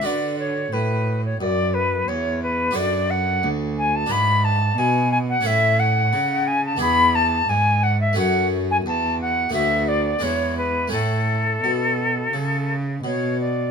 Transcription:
X:1
M:4/4
L:1/16
Q:1/4=88
K:Bm
V:1 name="Flute"
d2 c2 B3 c d2 B2 c2 B2 | [K:A] d2 f4 g a b2 a2 g2 g f | e2 f4 g a b2 a2 g2 f e | f3 g a2 f2 e2 d2 c2 B2 |
A12 c2 d2 |]
V:2 name="Harpsichord"
[DFB]16 | [K:A] [DFA]8 [DEB]8 | [CEA]8 [B,DG]8 | [A,CF]8 [A,B,F]4 [G,DE]4 |
[A,CE]16 |]
V:3 name="Harpsichord" clef=bass
D,4 A,,4 F,,4 E,,4 | [K:A] F,,4 D,,4 G,,4 B,,4 | A,,4 C,4 E,,4 G,,4 | F,,4 E,,4 D,,4 E,,4 |
A,,4 B,,4 C,4 B,,4 |]
V:4 name="Cello" clef=bass
D,4 A,,4 F,,4 E,,4 | [K:A] F,,4 D,,4 G,,4 B,,4 | A,,4 C,4 E,,4 G,,4 | F,,4 E,,4 D,,4 E,,4 |
A,,4 B,,4 C,4 B,,4 |]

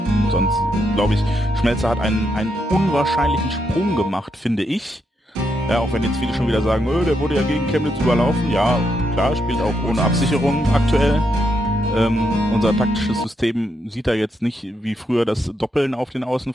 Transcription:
X:1
M:4/4
L:1/16
Q:"Swing 16ths" 1/4=91
K:Cm
V:1 name="Steel-string acoustic guitar"
[A,B,EB] [B,EB]3 [A,B,EB]2 [A,B,EB] [B,EB]2 [B,EB] [A,B,EB]2 [A,B,EB]2 [A,B,EB] [B,EB] | [E,G,B,EB] [B,EB]3 [G,B,EB]2 [G,B,EB] [B,EB] z8 | [C,G,CEG]2 [G,CEG] [CEG] [C,G,CEG]3 [CEG]2 [CEG] [G,CEG]2 [C,G,CEG]2 [G,CEG] [CEG] | [B,,D,F,B,DB]2 [F,B,DB] [F,B,DB] [B,,D,F,B,DB]3 [F,B,DB]2 [F,B,DB] [F,B,DB]2 [B,,D,F,B,DB]2 [F,B,DB] [F,B,DB] |
[A,B,EB]2 [A,B,EB] [B,EB] [A,B,EB]3 [B,EB]2 [B,EB] [A,B,EB]2 [A,B,EB]2 [A,B,EB] [B,EB] |]
V:2 name="Upright bass" clef=bass
A,,,3 G,,,3 A,,,4 C,,4 z2 | E,,3 D,,3 E,,2 z8 | C,,6 C,,8 A,,,2 | B,,,6 B,,,8 G,,,2 |
A,,,6 A,,,8 D,,2 |]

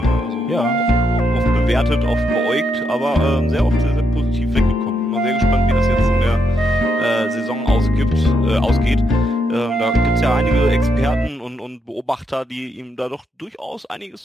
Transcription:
X:1
M:4/4
L:1/16
Q:1/4=106
K:Bb
V:1 name="Flute"
z4 f4 c4 d2 e2- | e6 z8 z2 | z4 f4 c4 d2 e2- | e6 z8 z2 |
z4 f4 c4 d2 =e2 |]
V:2 name="Hollow-body jazz guitar"
[B,DFAc]6 [B,DFAc]4 [B,DFAc]6 | [B,EFGe]6 [B,EFGd]4 [B,EFGd]6 | [A,=EFGc]6 [A,EFGc]4 [A,EFGc]6 | [B,EG_Ac]6 [B,EGAc]4 [B,EGAc]3 [B,EGAf]3 |
[B,DFAc]6 [B,DFAc]4 [B,DFAc]6 |]
V:3 name="Fretless electric bass" clef=bass
B,,, z4 z B,,,4 B,,,6 | z6 E,,3 B,,,6- B,,, | F,,, z4 z F,,,4 F,,,6 | z6 _A,,,3 E,, C,,3 C,, A,,,2 |
B,,, z4 z B,,,4 B,,,6 |]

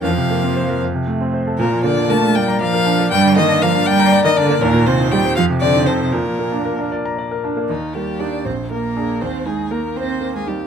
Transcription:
X:1
M:6/8
L:1/16
Q:3/8=79
K:Bb
V:1 name="Violin"
f6 z6 | B2 d2 a2 g2 f4 | g2 e2 f2 g3 e d2 | B2 c2 g2 f2 d2 c2 |
B6 z6 | [K:Eb] E2 G2 d2 c2 B4 | c2 A2 B2 c3 A G2 |]
V:2 name="Grand piano"
F,, C, B, C c B F,, C, A, C c A | B,, F, B, D B D d b d B D B, | G,, D, B, D B D d b d B D B, | E,, B,, C E G c F,, C, C E A c |
B,, F, B, D B D d b d B D B, | [K:Eb] E,,2 B,2 [EG]2 B,,,2 B,2 [DA]2 | E,,2 E2 B,2 C2 B,2 E2 |]
V:3 name="Cello" clef=bass
F,6 z6 | B,,2 D,2 A,2 G,2 F,4 | G,2 E,2 F,2 G,3 E, D,2 | B,,2 C,2 G,2 F,2 D,2 C,2 |
B,,6 z6 | [K:Eb] E,2 G,2 D2 C2 B,4 | C2 A,2 B,2 C3 A, G,2 |]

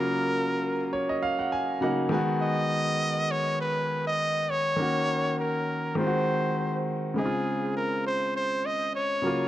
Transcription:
X:1
M:4/4
L:1/16
Q:"Swing 16ths" 1/4=101
K:Db
V:1 name="Trumpet"
B6 z8 z2 | e6 d2 _c3 e3 d2- | d4 B4 c6 z2 | A4 B2 c2 c2 e2 d4 |]
V:2 name="Grand piano"
z6 d e f g a2 g2 a2 | z16 | z16 | z16 |]
V:3 name="Grand piano"
[D,G,B,F]12 [D,G,B,E]2 [E,A,_CG]2- | [E,A,_CG]12- [E,A,CG]2 z2 | [E,B,DG]8 [E,A,CFG]8 | [D,A,CEF]12- [D,A,CEF]2 [D,G,B,F]2 |]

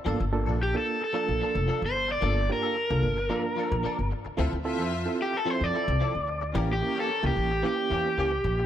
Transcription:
X:1
M:4/4
L:1/16
Q:1/4=111
K:Gdor
V:1 name="Overdriven electric guitar"
z4 G A2 A6 c2 d- | d2 B12 z2 | z6 G A c d6- d- | d G2 A2 G3 G8 |]
V:2 name="String section"
z16 | z16 | [Fce] z [Fce]4 z8 z2 | [^CGB] z [CGB]4 z8 z2 |]
V:3 name="Reed electric piano"
[B,DFA] z [B,DFA]2 z [B,DFA]2 z [B,DFA]4- [B,DFA] z3 | [B,DFA] z [B,DFG]2 z [B,DFA]2 z [B,DFB]4- [B,DFB] z3 | [CEFA] z [CEFA]2 z [CEFA]2 z [CEFA]4- [CEFA] z3 | [B,^CEG] z [B,CEG]2 z [B,CEG]2 z [B,CEG]4- [B,CEG] z3 |]
V:4 name="Clean electric guitar"
[F,B,DA] z2 [B,DA] z4 [F,B,DA] z [F,B,DA] z [F,B,DA] z3 | [F,B,DA] z2 [B,DA] z4 [F,B,DA] z [F,B,DA] z [F,B,DA] z3 | [F,CEA] z2 [CEA] z4 [F,CEA] z [F,CEA] z [F,CEA] z3 | [E,B,^CG] z2 [B,CG] z4 [E,B,CG] z [E,B,CG] z [E,B,CG] z3 |]
V:5 name="Upright bass" clef=bass
G,,, G,,,2 B,,,2 z4 B,,, z F,,, z G,,,3 | G,,,2 z3 C,, G,,,2 z3 B,,, z G,,, z2 | D,, D,,2 F,,2 z4 F,, z C,, z D,,3 | A,,,2 z3 ^C,, A,,,2 z2 E,,2 C,,2 B,,,2 |]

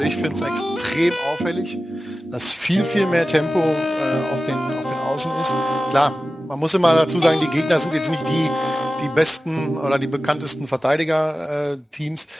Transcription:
X:1
M:4/4
L:1/16
Q:"Swing 16ths" 1/4=88
K:Cdor
V:1 name="Tenor saxophone"
z2 F G =B2 B2 z8 | B, C E8 F E C2 C2- | C6 z4 G F E C E C | C8 z8 |]
V:2 name="Reed electric piano"
[G,,A,=B,DF]6 z2 [G,,A,B,DF]6 z2 | [C,B,EGd]6 z2 [C,B,EGd]6 z2 | [C,B,DEG]6 z2 [C,B,DEG]6 z2 | [C,B,DEG]6 z2 [C,B,DEG]6 z2 |]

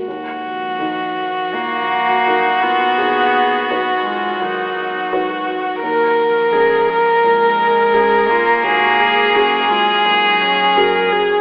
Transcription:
X:1
M:4/4
L:1/8
Q:1/4=85
K:Ebm
V:1 name="Violin"
G8- | G8 | B8 | A8 |]
V:2 name="Viola"
z4 G2 E F | A2 ^F =F ^D2 ^F2 | B2 A B3 A F | G A G F E D B A |]
V:3 name="Felt piano"
E,,2 [E,EB]2 B,,2 [G,EB]2 | ^D,,2 [^F,^D=B]2 ^D,2 [F,DB]2 | E,,2 [A,DB]2 B,,2 [A,DB]2 | E,,2 [G,DA]2 B,,2 [G,DA]2 |]
V:4 name="Cello" clef=bass
z F,3 B,3 C- | C3 A, ^F,3 z | z F,3 A,3 B,- | B,3 A, G,3 z |]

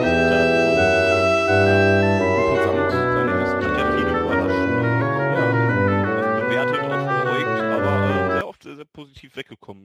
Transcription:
X:1
M:4/4
L:1/16
Q:1/4=86
K:Em
V:1 name="Oboe"
g4 f2 e2 f g2 a b c' F D | [K:Bm] E2 D2 F G2 A ^A B2 A c A B A | B A F G B2 A F G F2 E D2 G E |]
V:2 name="Violin"
e12- e2 F D | [K:Bm] E2 D2 F G2 A ^A B2 A c A B A | B A F G B2 A F G F2 E D2 G E |]
V:3 name="Pipe organ"
[B,EG]16 | [K:Bm] [B,DF]8 [CEF]8 | [B,D]2 z12 z2 |]
V:4 name="Pipe organ" clef=bass
E,,4 F,,2 z2 G,,4 F,,4 | [K:Bm] B,,2 F,,2 D,,2 E,,2 F,,2 ^A,,2 C,2 A,,2 | G,,2 A,,2 B,,2 C,2 B,,2 A,,2 G,,2 F,,2 |]
V:5 name="Bassoon" clef=bass
E,,4 F,,2 z2 G,,4 F,,4 | [K:Bm] B,,2 F,,2 D,,2 E,,2 F,,2 ^A,,2 C,2 A,,2 | G,,2 A,,2 B,,2 C,2 B,,2 A,,2 G,,2 F,,2 |]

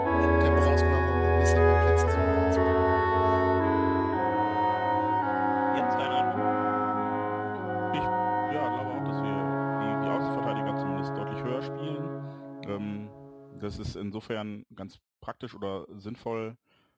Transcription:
X:1
M:4/4
L:1/8
Q:1/4=52
K:C#m
V:1 name="Soprano saxophone"
g g2 g a a2 a | f f2 f f f2 f | E8 |]
V:2 name="Clarinet"
E F2 G A F2 E | D2 C B, ^B, z D2 | C8 |]
V:3 name="Tenor saxophone" clef=bass
C z B,2 A,2 A, G, | F,2 F,2 G, G, F, z | C8 |]
V:4 name="Bass clarinet" clef=bass
E,,2 E,,2 F,,2 F,,2 | G,,2 G,,2 G,,2 G,,2 | C,8 |]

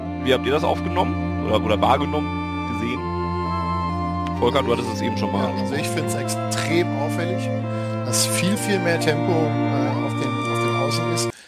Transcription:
X:1
M:3/4
L:1/8
Q:1/4=64
K:F
V:1 name="Violin"
d4 d'2 | c'3 b a2 | f4 z2 | g f2 d'3 |]
V:2 name="Violin"
F4 A2 | A2 F G A B | c2 d2 c c | B2 B4 |]
V:3 name="Viola"
D6 | F E D2 C2 | F E D C E2 | D4 F F |]
V:4 name="Cello" clef=bass
F,,6 | F,,4 G,,2 | A,,6 | B,,4 B,,2 |]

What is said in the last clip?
wie habt ihr das aufgenommen oder, oder wahrgenommen, gesehen? Volker, also du hattest es eben schon mal ja, angesprochen. Also ich finde es extrem auffällig, dass viel, viel mehr Tempo äh, auf, den, auf den Außen ist.